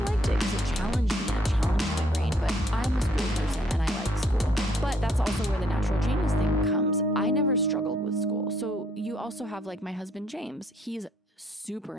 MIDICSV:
0, 0, Header, 1, 4, 480
1, 0, Start_track
1, 0, Tempo, 346821
1, 93, Time_signature, 4, 2, 24, 8
1, 15822, End_track
2, 0, Start_track
2, 0, Title_t, "Ambient pad"
2, 0, Program_c, 0, 92
2, 0, Note_on_c, 0, 56, 83
2, 0, Note_on_c, 0, 63, 77
2, 92, Note_on_c, 0, 75, 91
2, 3917, Note_off_c, 0, 75, 0
2, 3933, Note_on_c, 0, 73, 92
2, 7717, Note_off_c, 0, 56, 0
2, 7717, Note_off_c, 0, 63, 0
2, 7758, Note_off_c, 0, 73, 0
2, 7773, Note_on_c, 0, 56, 79
2, 7773, Note_on_c, 0, 63, 75
2, 7773, Note_on_c, 0, 75, 92
2, 12664, Note_off_c, 0, 56, 0
2, 12664, Note_off_c, 0, 63, 0
2, 12664, Note_off_c, 0, 75, 0
2, 15822, End_track
3, 0, Start_track
3, 0, Title_t, "Detuned saw bass"
3, 0, Program_c, 1, 39
3, 92, Note_on_c, 1, 32, 93
3, 1273, Note_off_c, 1, 32, 0
3, 1772, Note_on_c, 1, 32, 98
3, 2473, Note_off_c, 1, 32, 0
3, 2493, Note_on_c, 1, 39, 99
3, 3193, Note_off_c, 1, 39, 0
3, 3212, Note_on_c, 1, 32, 93
3, 3913, Note_off_c, 1, 32, 0
3, 3932, Note_on_c, 1, 32, 95
3, 5113, Note_off_c, 1, 32, 0
3, 5613, Note_on_c, 1, 32, 99
3, 6313, Note_off_c, 1, 32, 0
3, 6332, Note_on_c, 1, 32, 100
3, 7033, Note_off_c, 1, 32, 0
3, 7052, Note_on_c, 1, 35, 93
3, 7753, Note_off_c, 1, 35, 0
3, 7773, Note_on_c, 1, 32, 93
3, 9157, Note_off_c, 1, 32, 0
3, 15822, End_track
4, 0, Start_track
4, 0, Title_t, "Drums"
4, 92, Note_on_c, 9, 36, 115
4, 93, Note_on_c, 9, 42, 85
4, 231, Note_off_c, 9, 36, 0
4, 231, Note_off_c, 9, 42, 0
4, 332, Note_on_c, 9, 36, 102
4, 333, Note_on_c, 9, 42, 62
4, 471, Note_off_c, 9, 36, 0
4, 471, Note_off_c, 9, 42, 0
4, 573, Note_on_c, 9, 38, 121
4, 573, Note_on_c, 9, 42, 88
4, 711, Note_off_c, 9, 38, 0
4, 711, Note_off_c, 9, 42, 0
4, 813, Note_on_c, 9, 42, 58
4, 951, Note_off_c, 9, 42, 0
4, 1053, Note_on_c, 9, 42, 87
4, 1191, Note_off_c, 9, 42, 0
4, 1292, Note_on_c, 9, 36, 106
4, 1293, Note_on_c, 9, 42, 62
4, 1431, Note_off_c, 9, 36, 0
4, 1431, Note_off_c, 9, 42, 0
4, 1533, Note_on_c, 9, 38, 119
4, 1533, Note_on_c, 9, 42, 87
4, 1671, Note_off_c, 9, 38, 0
4, 1671, Note_off_c, 9, 42, 0
4, 1773, Note_on_c, 9, 42, 63
4, 1911, Note_off_c, 9, 42, 0
4, 2012, Note_on_c, 9, 36, 113
4, 2013, Note_on_c, 9, 42, 87
4, 2151, Note_off_c, 9, 36, 0
4, 2151, Note_off_c, 9, 42, 0
4, 2252, Note_on_c, 9, 36, 99
4, 2253, Note_on_c, 9, 42, 64
4, 2391, Note_off_c, 9, 36, 0
4, 2391, Note_off_c, 9, 42, 0
4, 2493, Note_on_c, 9, 38, 116
4, 2493, Note_on_c, 9, 42, 90
4, 2631, Note_off_c, 9, 38, 0
4, 2631, Note_off_c, 9, 42, 0
4, 2733, Note_on_c, 9, 42, 62
4, 2871, Note_off_c, 9, 42, 0
4, 2973, Note_on_c, 9, 42, 90
4, 3111, Note_off_c, 9, 42, 0
4, 3212, Note_on_c, 9, 36, 101
4, 3213, Note_on_c, 9, 42, 60
4, 3351, Note_off_c, 9, 36, 0
4, 3351, Note_off_c, 9, 42, 0
4, 3452, Note_on_c, 9, 38, 113
4, 3452, Note_on_c, 9, 42, 90
4, 3572, Note_on_c, 9, 36, 59
4, 3591, Note_off_c, 9, 38, 0
4, 3591, Note_off_c, 9, 42, 0
4, 3693, Note_on_c, 9, 42, 64
4, 3711, Note_off_c, 9, 36, 0
4, 3831, Note_off_c, 9, 42, 0
4, 3932, Note_on_c, 9, 36, 108
4, 3932, Note_on_c, 9, 42, 93
4, 4071, Note_off_c, 9, 36, 0
4, 4071, Note_off_c, 9, 42, 0
4, 4172, Note_on_c, 9, 36, 95
4, 4173, Note_on_c, 9, 42, 67
4, 4311, Note_off_c, 9, 36, 0
4, 4311, Note_off_c, 9, 42, 0
4, 4412, Note_on_c, 9, 38, 111
4, 4412, Note_on_c, 9, 42, 96
4, 4551, Note_off_c, 9, 38, 0
4, 4551, Note_off_c, 9, 42, 0
4, 4653, Note_on_c, 9, 42, 65
4, 4791, Note_off_c, 9, 42, 0
4, 4892, Note_on_c, 9, 42, 92
4, 5031, Note_off_c, 9, 42, 0
4, 5132, Note_on_c, 9, 42, 65
4, 5133, Note_on_c, 9, 36, 99
4, 5271, Note_off_c, 9, 36, 0
4, 5271, Note_off_c, 9, 42, 0
4, 5372, Note_on_c, 9, 38, 112
4, 5372, Note_on_c, 9, 42, 94
4, 5511, Note_off_c, 9, 38, 0
4, 5511, Note_off_c, 9, 42, 0
4, 5612, Note_on_c, 9, 42, 66
4, 5751, Note_off_c, 9, 42, 0
4, 5852, Note_on_c, 9, 42, 90
4, 5853, Note_on_c, 9, 36, 113
4, 5991, Note_off_c, 9, 36, 0
4, 5991, Note_off_c, 9, 42, 0
4, 6092, Note_on_c, 9, 42, 70
4, 6093, Note_on_c, 9, 36, 98
4, 6231, Note_off_c, 9, 36, 0
4, 6231, Note_off_c, 9, 42, 0
4, 6332, Note_on_c, 9, 38, 109
4, 6332, Note_on_c, 9, 42, 97
4, 6471, Note_off_c, 9, 38, 0
4, 6471, Note_off_c, 9, 42, 0
4, 6572, Note_on_c, 9, 42, 65
4, 6711, Note_off_c, 9, 42, 0
4, 6813, Note_on_c, 9, 42, 93
4, 6951, Note_off_c, 9, 42, 0
4, 7052, Note_on_c, 9, 36, 100
4, 7053, Note_on_c, 9, 42, 66
4, 7191, Note_off_c, 9, 36, 0
4, 7191, Note_off_c, 9, 42, 0
4, 7293, Note_on_c, 9, 38, 111
4, 7293, Note_on_c, 9, 42, 94
4, 7412, Note_on_c, 9, 36, 58
4, 7431, Note_off_c, 9, 38, 0
4, 7431, Note_off_c, 9, 42, 0
4, 7533, Note_on_c, 9, 42, 66
4, 7551, Note_off_c, 9, 36, 0
4, 7671, Note_off_c, 9, 42, 0
4, 15822, End_track
0, 0, End_of_file